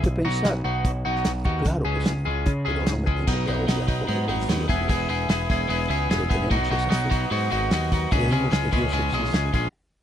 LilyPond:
<<
  \new Staff \with { instrumentName = "Overdriven electric guitar" } { \time 4/4 \key b \major \tempo 4 = 148 r8 <fis b dis' fis'>8 r8 <fis b dis' fis'>8 r8 <fis b dis' fis'>8 r8 <fis b dis' fis'>8 | r8 <e gis cis' gis'>8 r8 <e gis cis' gis'>8 r8 <e gis cis' gis'>8 r8 <e gis cis' gis'>8 | <fis b dis'>8 <fis b dis'>8 <fis b dis'>8 <fis b dis'>8 <fis b dis'>8 <fis b dis'>8 <fis b dis'>8 <e b e' gis'>8 | <e b e' gis'>8 <e b e' gis'>8 <e b e' gis'>8 <e b e' gis'>8 <e b e' gis'>8 <e b e' gis'>8 <e b e' gis'>8 <e b e' gis'>8 |
<fis b dis' fis'>8 <fis b dis' fis'>8 <fis b dis' fis'>8 <fis b dis' fis'>8 <fis b dis' fis'>8 <fis b dis' fis'>8 <fis b dis' fis'>8 <fis b dis' fis'>8 | <e gis cis' gis'>8 <e gis cis' gis'>8 <e gis cis' gis'>8 <e gis cis' gis'>8 <e gis cis' gis'>8 <e gis cis' gis'>8 <e gis cis' gis'>8 <e gis cis' gis'>8 | }
  \new Staff \with { instrumentName = "Picked electric bass" } { \clef bass \time 4/4 \key b \major b,,8 b,,8 b,,8 b,,8 b,,8 b,,8 b,,8 dis,8 | cis,8 cis,8 cis,8 cis,8 cis8 cis,8 cis,8 cis,8 | b,,8 b,,8 b,,4 gis,8 gis,,8 dis,8 e,,8 | e,,8 e,,8 e,,8 e,,8 e,,8 cis,8 e,,8 e,,8 |
b,,8 b,,8 b,,4 gis,8 gis,,8 dis,4 | cis,8 cis,8 cis,8 cis,8 cis,8 b,,8 cis,8 ais,,8 | }
  \new DrumStaff \with { instrumentName = "Drums" } \drummode { \time 4/4 <hh bd>4 <hh sn>4 <hh bd>8. sn16 <hh sn>8 bd8 | <hh bd>4 <hh sn>4 <hh bd>4 <hh sn>8 bd8 | <cymc bd>8 hho8 <hho sn>8 <hho bd>8 hho8 hho16 sn16 <hho sn>16 sn16 <hho bd>8 | <hho bd>8 hho8 <hho sn>8 <hho bd>8 hho8 hho8 <hho sn>8 <hho bd>8 |
<hho bd>16 sn16 hho8 <hho sn>8 <hho bd>8 hho8 hho8 <hho sn>8 <hho bd>8 | <hho bd>8 hho8 <hho sn>8 <hho bd>8 hho8 hho16 sn16 <hho sn>8 <hho bd>8 | }
>>